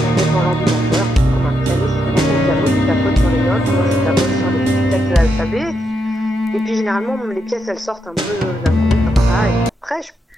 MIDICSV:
0, 0, Header, 1, 5, 480
1, 0, Start_track
1, 0, Tempo, 1000000
1, 559, Time_signature, 4, 2, 24, 8
1, 4652, End_track
2, 0, Start_track
2, 0, Title_t, "Cello"
2, 0, Program_c, 0, 42
2, 0, Note_on_c, 0, 58, 70
2, 324, Note_off_c, 0, 58, 0
2, 1039, Note_on_c, 0, 61, 99
2, 1279, Note_on_c, 0, 60, 89
2, 1286, Note_off_c, 0, 61, 0
2, 1519, Note_off_c, 0, 60, 0
2, 1523, Note_on_c, 0, 60, 88
2, 1744, Note_off_c, 0, 60, 0
2, 1763, Note_on_c, 0, 61, 89
2, 2006, Note_on_c, 0, 60, 89
2, 2013, Note_off_c, 0, 61, 0
2, 2491, Note_on_c, 0, 57, 78
2, 2499, Note_off_c, 0, 60, 0
2, 2724, Note_off_c, 0, 57, 0
2, 2727, Note_on_c, 0, 57, 79
2, 3664, Note_off_c, 0, 57, 0
2, 4164, Note_on_c, 0, 57, 78
2, 4385, Note_off_c, 0, 57, 0
2, 4398, Note_on_c, 0, 58, 89
2, 4652, Note_off_c, 0, 58, 0
2, 4652, End_track
3, 0, Start_track
3, 0, Title_t, "String section"
3, 0, Program_c, 1, 48
3, 0, Note_on_c, 1, 51, 64
3, 0, Note_on_c, 1, 54, 61
3, 0, Note_on_c, 1, 63, 70
3, 536, Note_off_c, 1, 54, 0
3, 537, Note_off_c, 1, 51, 0
3, 550, Note_off_c, 1, 63, 0
3, 559, Note_on_c, 1, 58, 58
3, 562, Note_on_c, 1, 46, 64
3, 562, Note_on_c, 1, 63, 71
3, 1509, Note_off_c, 1, 58, 0
3, 1520, Note_on_c, 1, 72, 58
3, 2461, Note_off_c, 1, 46, 0
3, 2461, Note_off_c, 1, 63, 0
3, 2470, Note_off_c, 1, 72, 0
3, 4393, Note_on_c, 1, 49, 72
3, 4394, Note_on_c, 1, 58, 65
3, 4394, Note_on_c, 1, 65, 83
3, 4652, Note_off_c, 1, 49, 0
3, 4652, Note_off_c, 1, 58, 0
3, 4652, Note_off_c, 1, 65, 0
3, 4652, End_track
4, 0, Start_track
4, 0, Title_t, "Grand piano"
4, 0, Program_c, 2, 0
4, 0, Control_c, 2, 64, 127
4, 0, Note_on_c, 2, 39, 61
4, 0, Note_on_c, 2, 46, 45
4, 0, Note_on_c, 2, 51, 47
4, 0, Note_on_c, 2, 54, 55
4, 59, Note_off_c, 2, 54, 0
4, 71, Note_off_c, 2, 51, 0
4, 78, Note_on_c, 2, 51, 52
4, 309, Note_off_c, 2, 46, 0
4, 316, Note_on_c, 2, 46, 47
4, 539, Note_off_c, 2, 39, 0
4, 544, Note_off_c, 2, 51, 0
4, 550, Note_off_c, 2, 46, 0
4, 557, Note_on_c, 2, 36, 63
4, 564, Control_c, 2, 64, 0
4, 662, Control_c, 2, 64, 127
4, 797, Note_on_c, 2, 43, 47
4, 1038, Note_on_c, 2, 51, 57
4, 1272, Note_off_c, 2, 43, 0
4, 1279, Note_on_c, 2, 43, 50
4, 1523, Note_on_c, 2, 46, 50
4, 1754, Note_off_c, 2, 43, 0
4, 1761, Note_on_c, 2, 43, 49
4, 1979, Note_off_c, 2, 51, 0
4, 2000, Note_on_c, 2, 55, 57
4, 2231, Note_off_c, 2, 43, 0
4, 2238, Note_on_c, 2, 43, 49
4, 2459, Note_off_c, 2, 36, 0
4, 2462, Note_off_c, 2, 46, 0
4, 2465, Note_off_c, 2, 55, 0
4, 2471, Note_off_c, 2, 43, 0
4, 2484, Control_c, 2, 64, 0
4, 4400, Note_on_c, 2, 46, 70
4, 4401, Note_on_c, 2, 34, 65
4, 4503, Control_c, 2, 64, 127
4, 4520, Note_on_c, 2, 53, 48
4, 4634, Note_off_c, 2, 46, 0
4, 4652, Note_off_c, 2, 34, 0
4, 4652, Note_off_c, 2, 53, 0
4, 4652, End_track
5, 0, Start_track
5, 0, Title_t, "Drums"
5, 83, Note_on_c, 9, 38, 75
5, 131, Note_off_c, 9, 38, 0
5, 320, Note_on_c, 9, 38, 84
5, 368, Note_off_c, 9, 38, 0
5, 442, Note_on_c, 9, 38, 73
5, 490, Note_off_c, 9, 38, 0
5, 557, Note_on_c, 9, 42, 73
5, 558, Note_on_c, 9, 36, 101
5, 605, Note_off_c, 9, 42, 0
5, 606, Note_off_c, 9, 36, 0
5, 796, Note_on_c, 9, 42, 79
5, 844, Note_off_c, 9, 42, 0
5, 1039, Note_on_c, 9, 42, 58
5, 1044, Note_on_c, 9, 38, 82
5, 1087, Note_off_c, 9, 42, 0
5, 1092, Note_off_c, 9, 38, 0
5, 1277, Note_on_c, 9, 42, 68
5, 1325, Note_off_c, 9, 42, 0
5, 1518, Note_on_c, 9, 36, 69
5, 1520, Note_on_c, 9, 42, 75
5, 1566, Note_off_c, 9, 36, 0
5, 1568, Note_off_c, 9, 42, 0
5, 1756, Note_on_c, 9, 42, 55
5, 1804, Note_off_c, 9, 42, 0
5, 1877, Note_on_c, 9, 42, 48
5, 1925, Note_off_c, 9, 42, 0
5, 2000, Note_on_c, 9, 42, 88
5, 2003, Note_on_c, 9, 38, 95
5, 2048, Note_off_c, 9, 42, 0
5, 2051, Note_off_c, 9, 38, 0
5, 2237, Note_on_c, 9, 42, 61
5, 2285, Note_off_c, 9, 42, 0
5, 2357, Note_on_c, 9, 42, 42
5, 2405, Note_off_c, 9, 42, 0
5, 2475, Note_on_c, 9, 49, 81
5, 2477, Note_on_c, 9, 36, 96
5, 2523, Note_off_c, 9, 49, 0
5, 2525, Note_off_c, 9, 36, 0
5, 3921, Note_on_c, 9, 38, 51
5, 3969, Note_off_c, 9, 38, 0
5, 4038, Note_on_c, 9, 48, 56
5, 4086, Note_off_c, 9, 48, 0
5, 4156, Note_on_c, 9, 45, 79
5, 4204, Note_off_c, 9, 45, 0
5, 4277, Note_on_c, 9, 43, 85
5, 4325, Note_off_c, 9, 43, 0
5, 4397, Note_on_c, 9, 36, 103
5, 4397, Note_on_c, 9, 49, 89
5, 4403, Note_on_c, 9, 54, 51
5, 4445, Note_off_c, 9, 36, 0
5, 4445, Note_off_c, 9, 49, 0
5, 4451, Note_off_c, 9, 54, 0
5, 4635, Note_on_c, 9, 51, 71
5, 4652, Note_off_c, 9, 51, 0
5, 4652, End_track
0, 0, End_of_file